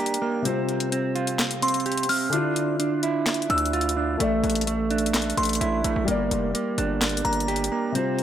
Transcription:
Already playing: G3 A#3 D4 G4 A#4 D5
0.00 G4
0.06 closed hi-hat
0.14 closed hi-hat
0.22 A#3
0.42 C3 G3 C4 F4, closed hi-hat
0.48 C5
0.69 closed hi-hat
0.80 closed hi-hat
0.92 C4, closed hi-hat
1.15 F4, closed hi-hat
1.27 closed hi-hat
1.39 snare, clap, closed hi-hat
1.51 closed hi-hat
1.62 C4 C6, closed hi-hat
1.68 closed hi-hat
1.74 closed hi-hat
1.80 closed hi-hat
1.86 G4, closed hi-hat
1.92 closed hi-hat
1.98 closed hi-hat
2.03 closed hi-hat
2.09 C4 F6, open hi-hat
2.30 D3 D4 E4, closed hi-hat
2.35 F4
2.56 closed hi-hat
2.80 D4, closed hi-hat
3.03 E4, closed hi-hat
3.26 snare, clap, closed hi-hat
3.34 closed hi-hat
3.42 closed hi-hat
3.50 D2 D4 E6, closed hi-hat
3.58 closed hi-hat
3.66 closed hi-hat
3.73 F4, closed hi-hat
3.81 closed hi-hat
3.89 closed hi-hat
3.97 D4
4.17 A1 A3 A4 D5, closed hi-hat
4.23 E5
4.43 A1, closed hi-hat
4.50 closed hi-hat
4.55 closed hi-hat
4.61 closed hi-hat
4.67 A3, closed hi-hat
4.91 D4, closed hi-hat
4.98 closed hi-hat
5.06 closed hi-hat
5.14 snare, clap, closed hi-hat
5.22 closed hi-hat
5.30 closed hi-hat
5.37 A1 A3 C6, closed hi-hat
5.43 closed hi-hat
5.45 closed hi-hat
5.49 closed hi-hat
5.53 closed hi-hat
5.55 closed hi-hat
5.61 A1 E4, closed hi-hat
5.84 A1 A3, closed hi-hat
5.96 A1
6.05 G1 G3 A#3 G4 A#4, closed hi-hat
6.11 D5
6.31 F1, closed hi-hat
6.55 A#3, closed hi-hat
6.78 G1 D4, closed hi-hat
7.01 snare, clap, closed hi-hat
7.09 closed hi-hat
7.17 closed hi-hat
7.25 G1 A#3 A#5, closed hi-hat
7.33 closed hi-hat
7.40 closed hi-hat
7.48 G4, closed hi-hat
7.56 closed hi-hat
7.64 closed hi-hat
7.72 A#3
7.92 C3 G3 C4 F4, closed hi-hat
7.98 C5
8.19 closed hi-hat

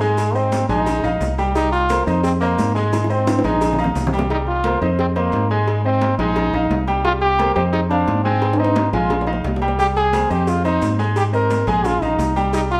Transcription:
Already playing: G#2
0.01 G#3 G#4 G#5, high conga, maracas
0.18 cowbell, high conga, low agogo, maracas
0.35 C4 C5 D#5, high conga, maracas
0.52 cowbell, high conga, low agogo, maracas
0.69 A#1 G#3 D#4 G#4 G#5, cowbell, high conga, maracas
0.86 cowbell, high conga, low conga, low agogo, maracas
1.04 A#1 D#4 D#5 F5, high conga, low conga, low agogo, maracas
1.21 C2, cowbell, high conga, low timbale, maracas
1.38 G3 G4 G5, high conga, low agogo, maracas
1.55 G3 D#4 G4 G5, cowbell, low agogo, maracas
1.72 F4, high conga, maracas
1.89 A#3 A#4 C5, cowbell, high conga, low agogo, maracas
2.07 F2 C4 D#4 C5 D#5, high conga, low agogo, maracas
2.24 C4, cowbell, high conga, maracas
2.41 A#3 C4 C5 D#5, high conga, low agogo, maracas
2.58 G#2, cowbell, high conga, low timbale, low agogo, maracas
2.75 G#3 G#4 G#5, maracas
2.93 cowbell, high bongo, high conga, low agogo, maracas
3.04 high bongo
3.10 C4 C5 D#5, high conga, maracas
3.27 cowbell, high bongo, high conga, high timbale, low agogo, maracas
3.39 high bongo, high timbale
3.44 A#1 G#3 D#4 G#4 G#5, cowbell, high conga, maracas
3.50 high timbale
3.61 cowbell, high conga, low conga, low agogo, maracas
3.73 low bongo, low timbale
3.79 D#4 D#5 F5, high conga, low conga, low agogo, maracas
3.84 low bongo, low timbale
3.95 C2, cowbell, high conga, low timbale, maracas
4.07 low bongo
4.13 G3 G4 G5, high conga, low agogo, maracas
4.19 low bongo, low timbale
4.30 G3 D#4 G4 G5, cowbell, high conga, low agogo
4.47 F4, high conga
4.64 A#3 A#4 C5, cowbell, high conga, low agogo
4.81 F2 C4 D#4 C5 D#5, high conga, low agogo
4.99 C4, cowbell, high conga
5.15 A#3 C4 C5 D#5, high conga, low agogo
5.32 G#2, cowbell, high conga, low agogo
5.50 G#3 G#4 G#5, high conga
5.68 cowbell, low agogo
5.84 C4 C5 D#5, high conga
6.01 cowbell, high conga, low agogo
6.18 A#1 G#3 D#4 G#4 G#5, cowbell, high conga
6.36 cowbell, high conga, low conga, low agogo
6.53 A#1 D#4 D#5 F5, high conga, low conga, low agogo
6.70 C2, cowbell, high conga, low timbale
6.88 G3 G4 G5, high conga, low agogo
7.04 G3 F4 G4 G5, cowbell, high conga, low agogo
7.21 G4, high conga
7.39 A#3 A#4 C5, cowbell, high conga, low agogo
7.55 F2 C4 G4 C5 D#5, high conga, low agogo
7.73 D#4, cowbell, high conga
7.90 C4 D4 C5 F5, high conga, low agogo
8.07 G#2, cowbell, high conga, low agogo
8.24 G#3 C4 G#4 G#5, high conga
8.42 cowbell, high timbale, low agogo
8.53 high timbale
8.58 C4 D#4 C5 D#5, high conga
8.65 high timbale
8.76 cowbell, high conga, low timbale, low agogo
8.87 high timbale
8.93 A#1 G#3 F4 G#4 G#5, cowbell, high conga
9.10 cowbell, high conga, low conga, low timbale, low agogo
9.21 low timbale
9.27 D#4 D#5 F5, high conga, low agogo
9.33 low timbale
9.44 C2, cowbell, high conga, low timbale
9.56 low timbale
9.62 G3 G4 G5, high conga, low agogo
9.68 low timbale
9.79 G3 G4 G5, cowbell, high conga, low agogo, maracas
9.96 G#4, high conga, maracas
10.13 A#3 A#4 C5, cowbell, high conga, low agogo, maracas
10.30 F2 C4 G4 C5 D#5, high conga, low agogo, maracas
10.47 F4, cowbell, high conga, maracas
10.64 C4 D#4 C5 D#5, high conga, low agogo, maracas
10.82 G#2, cowbell, high conga, low timbale, low agogo, maracas
10.99 G#3 G#4 G#5, high conga, maracas
11.16 G4, cowbell, high conga, low agogo, maracas
11.33 C4 A#4 C5 D#5, high conga, maracas
11.50 cowbell, high conga, low agogo, maracas
11.67 A#1 G#3 G#4 G#5, cowbell, high conga, maracas
11.84 F4, cowbell, high conga, low conga, low agogo, maracas
12.02 A#1 D#4 D#5 F5, high conga, low conga, low agogo, maracas
12.19 C2, cowbell, high conga, maracas
12.36 G3 G4 G5, high conga, low agogo, maracas
12.53 G3 D#4 G4 G5, cowbell, high conga, low agogo, maracas
12.71 F4, high conga, maracas

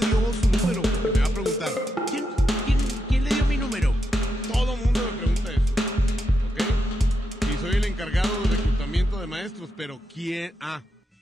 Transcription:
0.02 snare, closed hi-hat
0.12 kick
0.33 closed hi-hat
0.43 kick, closed hi-hat
0.53 snare, closed hi-hat
0.59 open hi-hat
0.64 low conga
0.74 closed hi-hat
0.84 kick, snare, closed hi-hat, high bongo
0.94 closed hi-hat
1.05 high bongo
1.15 kick, closed hi-hat
1.25 closed hi-hat
1.36 closed hi-hat
1.46 open hi-hat, high bongo
1.48 open hi-hat
1.51 open hi-hat
1.54 open hi-hat
1.66 cross-stick, open hi-hat
1.77 cross-stick
1.87 closed hi-hat
1.97 cross-stick
2.07 closed hi-hat
2.18 closed hi-hat
2.38 kick, closed hi-hat
2.49 snare, closed hi-hat
2.59 closed hi-hat
2.69 kick
2.79 closed hi-hat
2.83 closed hi-hat
2.86 closed hi-hat
2.90 closed hi-hat
2.96 closed hi-hat
3.10 kick
3.31 snare, closed hi-hat
3.41 kick
3.72 closed hi-hat
3.82 kick, closed hi-hat
4.03 closed hi-hat
4.13 kick, snare, closed hi-hat
4.23 closed hi-hat
4.44 closed hi-hat
4.54 kick, closed hi-hat
4.85 kick
4.95 snare, closed hi-hat
5.26 kick
5.36 closed hi-hat
5.46 closed hi-hat
5.57 kick
5.67 closed hi-hat
5.77 snare, closed hi-hat
5.88 closed hi-hat
5.98 kick
6.08 closed hi-hat
6.18 closed hi-hat
6.29 kick
6.60 snare, closed hi-hat
6.70 kick
7.01 kick, closed hi-hat
7.11 closed hi-hat
7.31 closed hi-hat
7.42 kick, snare, closed hi-hat
7.52 closed hi-hat
7.73 kick, closed hi-hat
7.83 closed hi-hat
8.14 kick
8.24 snare, closed hi-hat
8.34 closed hi-hat
8.44 kick, snare
8.51 snare, closed hi-hat
8.58 snare
8.65 kick
8.96 kick

